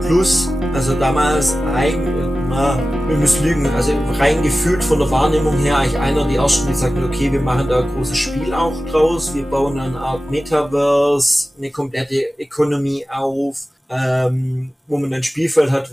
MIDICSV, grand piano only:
0, 0, Header, 1, 2, 480
1, 0, Start_track
1, 0, Tempo, 576923
1, 998, Time_signature, 4, 2, 24, 8
1, 11066, End_track
2, 0, Start_track
2, 0, Title_t, "Grand piano"
2, 0, Program_c, 0, 0
2, 0, Control_c, 0, 64, 127
2, 0, Note_on_c, 0, 53, 74
2, 0, Note_on_c, 0, 60, 78
2, 0, Note_on_c, 0, 63, 73
2, 0, Note_on_c, 0, 70, 78
2, 35, Note_off_c, 0, 53, 0
2, 35, Note_on_c, 0, 53, 98
2, 151, Note_off_c, 0, 53, 0
2, 158, Note_off_c, 0, 60, 0
2, 158, Note_on_c, 0, 60, 75
2, 272, Note_off_c, 0, 60, 0
2, 275, Note_on_c, 0, 53, 69
2, 391, Note_off_c, 0, 53, 0
2, 394, Note_off_c, 0, 63, 0
2, 394, Note_on_c, 0, 63, 66
2, 510, Note_off_c, 0, 63, 0
2, 513, Note_on_c, 0, 53, 106
2, 584, Note_off_c, 0, 53, 0
2, 635, Note_on_c, 0, 60, 84
2, 751, Note_off_c, 0, 60, 0
2, 751, Note_on_c, 0, 53, 106
2, 869, Note_off_c, 0, 53, 0
2, 872, Note_on_c, 0, 63, 78
2, 989, Note_off_c, 0, 63, 0
2, 989, Note_on_c, 0, 53, 78
2, 1108, Note_off_c, 0, 53, 0
2, 1109, Note_on_c, 0, 60, 108
2, 1228, Note_off_c, 0, 60, 0
2, 1231, Note_off_c, 0, 70, 0
2, 1231, Note_on_c, 0, 70, 80
2, 1349, Note_off_c, 0, 70, 0
2, 1351, Note_on_c, 0, 63, 76
2, 1469, Note_off_c, 0, 63, 0
2, 1474, Note_on_c, 0, 53, 85
2, 1590, Note_off_c, 0, 53, 0
2, 1593, Note_on_c, 0, 60, 80
2, 1710, Note_off_c, 0, 60, 0
2, 1715, Note_on_c, 0, 53, 99
2, 1824, Note_off_c, 0, 53, 0
2, 1837, Note_on_c, 0, 53, 73
2, 1944, Note_off_c, 0, 53, 0
2, 1956, Note_on_c, 0, 53, 95
2, 2071, Note_off_c, 0, 53, 0
2, 2077, Note_on_c, 0, 60, 74
2, 2192, Note_off_c, 0, 60, 0
2, 2197, Note_on_c, 0, 63, 95
2, 2312, Note_off_c, 0, 63, 0
2, 2317, Note_on_c, 0, 58, 90
2, 2432, Note_off_c, 0, 58, 0
2, 2434, Note_on_c, 0, 53, 103
2, 2505, Note_off_c, 0, 53, 0
2, 2556, Note_on_c, 0, 60, 77
2, 2671, Note_off_c, 0, 60, 0
2, 2674, Note_on_c, 0, 53, 100
2, 2790, Note_off_c, 0, 53, 0
2, 2797, Note_on_c, 0, 60, 76
2, 2912, Note_off_c, 0, 60, 0
2, 2916, Note_on_c, 0, 53, 82
2, 2931, Control_c, 0, 64, 0
2, 3031, Note_off_c, 0, 53, 0
2, 3034, Note_on_c, 0, 58, 108
2, 3069, Control_c, 0, 64, 127
2, 3150, Note_off_c, 0, 58, 0
2, 3156, Note_on_c, 0, 67, 77
2, 3271, Note_off_c, 0, 67, 0
2, 3276, Note_on_c, 0, 62, 78
2, 3391, Note_off_c, 0, 62, 0
2, 3397, Note_on_c, 0, 53, 84
2, 3512, Note_off_c, 0, 53, 0
2, 3514, Note_on_c, 0, 58, 80
2, 3630, Note_off_c, 0, 58, 0
2, 3636, Note_on_c, 0, 53, 97
2, 3744, Note_off_c, 0, 53, 0
2, 3756, Note_on_c, 0, 53, 70
2, 3863, Note_off_c, 0, 53, 0
2, 3876, Note_on_c, 0, 53, 94
2, 3991, Note_off_c, 0, 53, 0
2, 3992, Note_on_c, 0, 58, 78
2, 4109, Note_off_c, 0, 58, 0
2, 4116, Note_on_c, 0, 53, 68
2, 4231, Note_off_c, 0, 53, 0
2, 4236, Note_on_c, 0, 62, 66
2, 4351, Note_off_c, 0, 62, 0
2, 4354, Note_on_c, 0, 53, 105
2, 4425, Note_off_c, 0, 53, 0
2, 4476, Note_on_c, 0, 58, 78
2, 4591, Note_off_c, 0, 58, 0
2, 4593, Note_on_c, 0, 53, 104
2, 4710, Note_off_c, 0, 53, 0
2, 4711, Note_on_c, 0, 62, 79
2, 4829, Note_off_c, 0, 62, 0
2, 4833, Note_on_c, 0, 53, 77
2, 4950, Note_off_c, 0, 53, 0
2, 4953, Note_on_c, 0, 58, 101
2, 5070, Note_off_c, 0, 58, 0
2, 5071, Note_on_c, 0, 67, 76
2, 5189, Note_off_c, 0, 67, 0
2, 5189, Note_on_c, 0, 62, 77
2, 5308, Note_off_c, 0, 62, 0
2, 5308, Note_on_c, 0, 53, 89
2, 5427, Note_off_c, 0, 53, 0
2, 5429, Note_on_c, 0, 58, 76
2, 5548, Note_off_c, 0, 58, 0
2, 5550, Note_on_c, 0, 53, 98
2, 5660, Note_off_c, 0, 53, 0
2, 5672, Note_on_c, 0, 53, 73
2, 5777, Note_off_c, 0, 53, 0
2, 5790, Note_on_c, 0, 53, 103
2, 5908, Note_off_c, 0, 53, 0
2, 5913, Note_on_c, 0, 58, 79
2, 6030, Note_off_c, 0, 58, 0
2, 6031, Note_on_c, 0, 53, 75
2, 6148, Note_on_c, 0, 62, 72
2, 6149, Note_off_c, 0, 53, 0
2, 6267, Note_off_c, 0, 62, 0
2, 6269, Note_on_c, 0, 53, 106
2, 6342, Note_off_c, 0, 53, 0
2, 6389, Note_on_c, 0, 58, 79
2, 6508, Note_off_c, 0, 58, 0
2, 6508, Note_on_c, 0, 53, 100
2, 6627, Note_off_c, 0, 53, 0
2, 6629, Note_on_c, 0, 62, 80
2, 6748, Note_off_c, 0, 62, 0
2, 6751, Note_on_c, 0, 53, 77
2, 6768, Control_c, 0, 64, 0
2, 6869, Note_off_c, 0, 53, 0
2, 6872, Note_on_c, 0, 60, 105
2, 6917, Control_c, 0, 64, 127
2, 6989, Note_off_c, 0, 60, 0
2, 6993, Note_on_c, 0, 70, 77
2, 7110, Note_off_c, 0, 70, 0
2, 7113, Note_on_c, 0, 63, 76
2, 7230, Note_off_c, 0, 63, 0
2, 7235, Note_on_c, 0, 53, 82
2, 7351, Note_off_c, 0, 53, 0
2, 7356, Note_on_c, 0, 60, 76
2, 7471, Note_off_c, 0, 60, 0
2, 7475, Note_on_c, 0, 53, 96
2, 7583, Note_off_c, 0, 53, 0
2, 7595, Note_on_c, 0, 53, 74
2, 7700, Note_off_c, 0, 53, 0
2, 7712, Note_on_c, 0, 53, 99
2, 7829, Note_off_c, 0, 53, 0
2, 7833, Note_on_c, 0, 60, 80
2, 7950, Note_off_c, 0, 60, 0
2, 7953, Note_on_c, 0, 53, 77
2, 8070, Note_off_c, 0, 53, 0
2, 8075, Note_on_c, 0, 63, 73
2, 8191, Note_off_c, 0, 63, 0
2, 8192, Note_on_c, 0, 53, 106
2, 8264, Note_off_c, 0, 53, 0
2, 8313, Note_on_c, 0, 60, 79
2, 8430, Note_off_c, 0, 60, 0
2, 8431, Note_on_c, 0, 53, 102
2, 8549, Note_off_c, 0, 53, 0
2, 8553, Note_on_c, 0, 63, 82
2, 8670, Note_off_c, 0, 63, 0
2, 8675, Note_on_c, 0, 53, 77
2, 8791, Note_off_c, 0, 53, 0
2, 8795, Note_on_c, 0, 60, 108
2, 8911, Note_off_c, 0, 60, 0
2, 8916, Note_on_c, 0, 70, 83
2, 9031, Note_off_c, 0, 70, 0
2, 9037, Note_on_c, 0, 63, 82
2, 9152, Note_off_c, 0, 63, 0
2, 9155, Note_on_c, 0, 53, 88
2, 9271, Note_off_c, 0, 53, 0
2, 9276, Note_on_c, 0, 60, 82
2, 9391, Note_off_c, 0, 60, 0
2, 9399, Note_on_c, 0, 53, 108
2, 9506, Note_off_c, 0, 53, 0
2, 9518, Note_on_c, 0, 53, 78
2, 9623, Note_off_c, 0, 53, 0
2, 9635, Note_on_c, 0, 53, 101
2, 9751, Note_off_c, 0, 53, 0
2, 9755, Note_on_c, 0, 60, 77
2, 9871, Note_off_c, 0, 60, 0
2, 9875, Note_on_c, 0, 65, 96
2, 9991, Note_off_c, 0, 65, 0
2, 9996, Note_on_c, 0, 70, 72
2, 10104, Note_off_c, 0, 70, 0
2, 10117, Note_on_c, 0, 70, 83
2, 10186, Note_off_c, 0, 70, 0
2, 10236, Note_on_c, 0, 58, 111
2, 10351, Note_off_c, 0, 58, 0
2, 10358, Note_on_c, 0, 53, 78
2, 10472, Note_off_c, 0, 53, 0
2, 10479, Note_on_c, 0, 58, 83
2, 10547, Note_off_c, 0, 58, 0
2, 10608, Control_c, 0, 64, 0
2, 11066, End_track
0, 0, End_of_file